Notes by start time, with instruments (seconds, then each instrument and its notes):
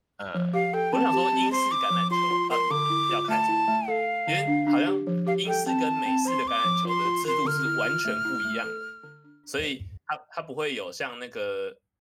0.35 balafon F3
0.54 balafon G4, flute F5
0.73 balafon A4, flute G5
0.93 balafon C4, flute A5
1.13 balafon G4
1.32 balafon C4
1.52 balafon C5, flute C6
1.71 flute D6
1.90 balafon F3
2.11 balafon F4, flute C6
2.31 balafon F4
2.50 balafon A#4, flute C6
2.71 balafon D3, flute D6
2.90 balafon E4
3.09 balafon F4
3.28 balafon A3, flute A5
3.49 balafon E4
3.68 balafon A3
3.88 balafon A4, flute F5
4.27 balafon D3
4.47 balafon D4
4.67 balafon D4
4.87 balafon G4
5.07 balafon F3
5.27 balafon G4, flute F5
5.46 balafon A4, flute G5
5.66 balafon C4, flute A5
6.06 balafon C4
6.25 balafon C5, flute C6
6.48 flute D6
6.64 balafon F3
6.85 balafon F4, flute C6
7.05 balafon F4
7.25 balafon A#4, flute C6
7.45 balafon D3, flute F6
7.65 balafon E4
7.85 balafon F4
8.05 balafon A3
8.25 balafon E4
8.45 balafon A3
8.64 balafon A4
9.03 balafon D3
9.24 balafon D4
9.44 balafon D4
9.63 balafon G4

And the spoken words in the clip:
嗯，我就想说英式橄榄球到底要看什么？因为好像英式跟美式的橄榄球的制度是完全不一样的，所以它它不会有像那个。